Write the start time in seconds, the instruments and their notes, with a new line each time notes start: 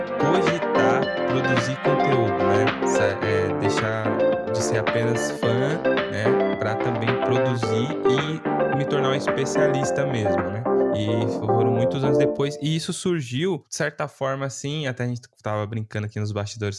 Already playing: analog synth bass G1, analog synth pad D3 G3 A#3, digital synth lead C5
0.07 closed hi-hat, shaker
0.20 synth keys G3 A#3 D4 G4 A#4, muted clean electric guitar stroke, open hi-hat, shaker
0.34 clean electric guitar F4, closed hi-hat, shaker
0.47 digital synth lead D5, muted clean electric guitar stroke, kick, snare, clap, closed hi-hat, shaker
0.62 synth keys G3 A#3 D4 G4 A#4, clean electric guitar D4, closed hi-hat, shaker
0.75 analog synth bass F1, analog synth pad F3 C4, synth keys G3 C4 F4 G4 C5, clean electric guitar C4, digital synth lead D5, open hi-hat, shaker
0.89 closed hi-hat, shaker
1.02 digital synth lead D5, kick, closed hi-hat, shaker
1.17 analog synth bass F1, muted clean electric guitar stroke, closed hi-hat, shaker
1.30 clean electric guitar D4, open hi-hat, shaker
1.44 clean electric guitar C4, digital synth lead C5, closed hi-hat, shaker
1.57 digital synth lead D5, kick, snare, clap, closed hi-hat, shaker
1.72 closed hi-hat, shaker
1.85 analog synth bass B1, synth keys G3 C4 F4 G4 C5, clean electric guitar D4, open hi-hat, shaker
2.00 digital synth lead F5, closed hi-hat, shaker
2.12 analog synth bass C2, synth keys G3 C4 F4 G4 C5, analog synth pad G3, clean electric guitar F4, kick, closed hi-hat, shaker
2.27 closed hi-hat, shaker
2.40 synth keys G3 C4 F4 G4 C5, muted clean electric guitar stroke, open hi-hat, shaker
2.54 clean electric guitar F4, closed hi-hat, shaker
2.67 kick, snare, clap, closed hi-hat, shaker
2.82 synth keys G3 C4 F4 G4 A#4, closed hi-hat, shaker
2.95 clean electric guitar C4, digital synth lead C5, open hi-hat, shaker
3.09 closed hi-hat, shaker
3.22 analog synth bass D2, synth keys A3 D4 F4 A4, clean electric guitar D4, digital synth lead A4, kick
3.37 muted clean electric guitar stroke, closed hi-hat
3.50 clean electric guitar C4
3.64 synth keys A3 D4 F4 A4, digital synth lead G4, closed hi-hat
3.77 digital synth lead A4, muted clean electric guitar stroke, kick, snare, clap
3.92 closed hi-hat
4.05 analog synth bass A1, synth keys A3 D4 F4 C5, clean electric guitar C4
4.19 clean electric guitar D4, digital synth lead C5, closed hi-hat
4.32 clean electric guitar F4, kick
4.47 synth keys A3 D4 F4 A4, closed hi-hat
4.60 analog synth bass D2, muted clean electric guitar stroke
4.75 clean electric guitar D4, closed hi-hat
4.87 synth keys A3 D4 F4 A4, digital synth lead D5, muted clean electric guitar stroke, kick, snare, clap
5.02 analog synth bass A1, closed hi-hat
5.15 analog synth bass D2, clean electric guitar D4, digital synth lead D5
5.30 clean electric guitar A3, closed hi-hat
5.42 analog synth bass C2, synth keys G3 C4 E4 G4, clean electric guitar C4, digital synth lead D5, kick
5.57 muted clean electric guitar stroke, closed hi-hat
5.70 clean electric guitar A3, open hi-hat
5.85 synth keys G3 C4 E4 G4, digital synth lead C5, closed hi-hat
5.98 digital synth lead D5, muted clean electric guitar stroke, kick, snare, clap
6.13 closed hi-hat
6.25 analog synth bass G2, synth keys G3 C4 E4 G4, clean electric guitar A3, open hi-hat
6.40 clean electric guitar C4, digital synth lead E5, closed hi-hat
6.53 muted clean electric guitar stroke, kick
6.67 synth keys G3 C4 E4 G4, closed hi-hat
6.80 analog synth bass C2, clean electric guitar C4, open hi-hat
6.95 clean electric guitar D4, closed hi-hat
7.08 synth keys G3 C4 E4 G4, muted clean electric guitar stroke, kick, snare, clap
7.22 analog synth bass G2, clean electric guitar E4, closed hi-hat
7.35 analog synth bass C3, clean electric guitar C4, digital synth lead C5, open hi-hat
7.50 closed hi-hat
7.63 analog synth bass G1, synth keys G3 A#3 D4 G4, clean electric guitar G4, digital synth lead A4, kick
7.77 muted clean electric guitar stroke, closed hi-hat
7.90 clean electric guitar D4, open hi-hat
8.05 synth keys G3 A#3 D4 G4, digital synth lead G4, closed hi-hat
8.18 digital synth lead A#4, kick, snare, clap
8.33 closed hi-hat
8.45 analog synth bass D2, synth keys G3 A#3 D4 G4, clean electric guitar D4, open hi-hat
8.60 clean electric guitar F4, digital synth lead C5, closed hi-hat
8.73 clean electric guitar G4, kick
8.87 synth keys G3 A#3 D4 G4, closed hi-hat
9.00 analog synth bass G1, muted clean electric guitar stroke, open hi-hat
9.15 clean electric guitar D4, closed hi-hat
9.28 synth keys G3 A#3 D4 G4, digital synth lead D5, muted clean electric guitar stroke, kick, snare, clap
9.43 analog synth bass D2, closed hi-hat
9.55 analog synth bass F1, synth keys G3 C4 F4 G4, clean electric guitar D4, digital synth lead D5, open hi-hat
9.70 clean electric guitar C4, closed hi-hat
9.83 analog synth bass F1, clean electric guitar F4, digital synth lead C5, kick
9.98 muted clean electric guitar stroke, closed hi-hat
10.11 clean electric guitar D4, open hi-hat
10.25 synth keys G3 C4 F4 G4, digital synth lead D5, closed hi-hat
10.38 digital synth lead C5, muted clean electric guitar stroke, kick, snare, clap
10.53 closed hi-hat
10.65 analog synth bass C2, synth keys G3 C4 F4 G4, clean electric guitar D4, open hi-hat
10.80 clean electric guitar C4, digital synth lead D5, closed hi-hat
10.93 muted clean electric guitar stroke, kick
11.08 synth keys G3 C4 F4 A#4, closed hi-hat
11.21 analog synth bass F1, clean electric guitar C4, open hi-hat
11.35 clean electric guitar D4, closed hi-hat
11.48 synth keys G3 C4 F4 G4
11.63 analog synth bass C2
11.76 analog synth bass F2, digital synth lead C5
12.03 analog synth bass D2, synth keys A3 D4 F4 A4, clean electric guitar D4, digital synth lead D5, snare, floor tom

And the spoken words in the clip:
cogitar produzir conteúdo, né? É, deixar de ser apenas fã, né? Para também produzir e me tornar um especialista mesmo, né? E foram muitos anos depois. E isso surgiu, de certa forma, assim, até a gente tava brincando aqui nos bastidores